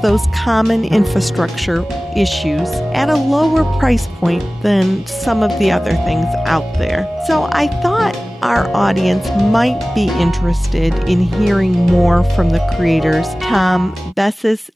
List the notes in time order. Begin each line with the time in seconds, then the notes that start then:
Already playing: A#1
0.08 A#5, kick, ride
0.23 D#2
0.65 hi-hat pedal, ride
0.91 D#3 G#3 C#4 F#4 A#4
1.06 A#2, ride
1.21 snare
1.35 snare
1.48 cross-stick, hi-hat pedal, ride
1.61 F#2
1.76 D2 C#5, ride
1.89 D#2 F5, snare, ride
2.16 C#5, kick
2.31 D#5, hi-hat pedal, ride
2.58 D#3 G#3 C#4 F#4 A#4 F5, ride
2.73 A#1 D#5, ride
2.99 F3 A#3 D#4 G#4 C5 F5
3.14 F#5, cross-stick, hi-hat pedal, ride
3.42 A#5, snare
3.56 F#1 C#3 F#3 C4 F4 G#4, ride
3.97 E2, hi-hat pedal, ride
4.24 D#3 G#3 C#4 F#4 A#4, ride
4.39 A#1, ride
4.82 cross-stick, hi-hat pedal, ride
5.08 C#5, ride
5.22 D#2 F5, ride
5.49 C#5, snare
5.63 F3 A#3 D#4 G#4 C5 D#5, hi-hat pedal, ride
5.84 E5
5.90 F5, kick, ride
6.06 A#1
6.32 D#5
6.46 C#5, cross-stick, hi-hat pedal, ride
6.74 E2 D#5, ride
6.89 D#2, ride
7.17 F5
7.30 C#3 F#3 C4 F4 G#4, hi-hat pedal, ride
7.71 A#2, ride
7.98 C#3 F#3 C4 F4 G#4, snare
8.13 cross-stick, hi-hat pedal, ride
8.41 A#3 C#5
8.55 D#2 C3 F#3 C#4 F4 A#4 C#5 F5, ride
8.76 G#3 C5
8.85 A#3 C#5
8.97 A#3 D#5, hi-hat pedal, ride
9.11 snare
9.24 D2 C#4 F5, snare, ride
9.39 A#1 A#3 D#5, ride
9.66 C#4 F5, ride
9.80 C#2 D#4 F#5, cross-stick, hi-hat pedal, ride
10.08 F#4 A#5, snare, ride
10.22 F#1
10.64 hi-hat pedal, ride
10.90 D#3 G#3 C#4 F#4 A#4, ride
11.06 A#1, ride
11.31 D#3 G#3 C#4 F#4 A#4, ride
11.46 cross-stick, hi-hat pedal, ride
11.74 A#3 C#5, ride
11.87 F#1 D#3 G#3 C#4 F#4 A#4, ride
11.92 F5
12.16 A#3 C#5
12.29 A#3, hi-hat pedal, ride
12.33 D#5
12.56 C#4 F5, ride
12.72 A#1 A#3 D#5, ride
12.98 D#3 G#3 C#4 F#4 G#4 F5
13.12 D#4, cross-stick, hi-hat pedal, ride
13.17 F#5
13.40 F#4 A#5, muted upright bass stroke, ride
13.55 D#2, ride
13.96 hi-hat pedal, ride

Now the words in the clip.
those common infrastructure issues at a lower price point than some of the other things out there. So I thought our audience might be interested in hearing more from the creators, Tom Bessis